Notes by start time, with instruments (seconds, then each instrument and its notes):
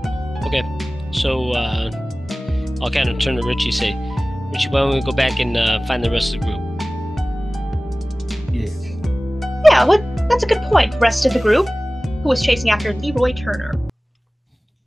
0.03 808-style bass D2, analog synth pad C3 F#3 D4, tine electric piano D3 A3 F#4 B4, grand piano F#5, kick, closed hi-hat
0.13 tine electric piano C5
0.35 grand piano G#5
0.42 808-style bass D2, grand piano A5, kick, closed hi-hat
0.80 snare, closed hi-hat
1.17 808-style bass D2, kick, closed hi-hat
1.53 808-style bass C2, grand piano F#5, closed hi-hat
1.73 808-style bass A2, kick
1.92 grand piano E5, closed hi-hat
2.10 808-style bass E2, closed hi-hat
2.28 tine electric piano C3 G3 D#4 A#4, analog synth pad A#3 D#4, grand piano D#5, snare, closed hi-hat
2.48 808-style bass C2, kick
2.67 closed hi-hat, open hi-hat
2.76 closed hi-hat
2.86 closed hi-hat
2.95 closed hi-hat
3.02 808-style bass B1, tine electric piano B2 F#3 D4 A4, analog synth pad B2 A3 D4, kick, closed hi-hat
3.41 grand piano B5, closed hi-hat
3.79 grand piano G5, snare, closed hi-hat
4.10 grand piano B5
4.17 808-style bass F#2, grand piano A5, kick, closed hi-hat
4.54 grand piano F#5, closed hi-hat
4.73 808-style bass B1, kick
4.85 grand piano F#5
4.91 tine electric piano B2 F#3 D4 A4, grand piano G5, closed hi-hat
5.01 closed hi-hat
5.11 closed hi-hat
5.20 closed hi-hat
5.29 grand piano A5, snare, closed hi-hat
5.67 grand piano F#5, closed hi-hat
6.02 808-style bass E1, analog synth pad D3 G3 A3 G4, tine electric piano E3 D4 E4 G4 A4, grand piano E5, kick, closed hi-hat
6.42 808-style bass E2, grand piano G5, kick, closed hi-hat
6.79 grand piano A5, snare, closed hi-hat
7.17 808-style bass G1, grand piano F#5, kick, closed hi-hat
7.54 grand piano G5, closed hi-hat
7.73 808-style bass B1, kick
7.92 closed hi-hat
8.01 closed hi-hat
8.11 closed hi-hat
8.20 closed hi-hat
8.29 snare, closed hi-hat
8.48 808-style bass E2, kick
8.67 open hi-hat
9.03 808-style bass C2, tine electric piano C3 G3 E4 B4, analog synth pad C3 B3 E4, kick, closed hi-hat
9.42 grand piano F#5, closed hi-hat
9.79 808-style bass D2, snare, closed hi-hat
9.98 808-style bass C2
10.17 808-style bass C2, grand piano E5, kick, closed hi-hat
10.54 grand piano F#5, closed hi-hat
10.73 808-style bass C2, kick
10.92 grand piano D5, closed hi-hat
11.01 closed hi-hat
11.10 closed hi-hat
11.20 grand piano F#5, closed hi-hat
11.29 grand piano E5, snare, closed hi-hat
11.60 grand piano G5
11.67 grand piano F#5, closed hi-hat
12.03 808-style bass D2, analog synth pad C3 F#3 D4, tine electric piano D3 A3 F#4 C5, kick, closed hi-hat
12.42 808-style bass D2, kick, closed hi-hat
12.80 snare, closed hi-hat
13.17 808-style bass D2, kick, closed hi-hat
13.54 808-style bass C2, closed hi-hat
13.73 808-style bass A2, kick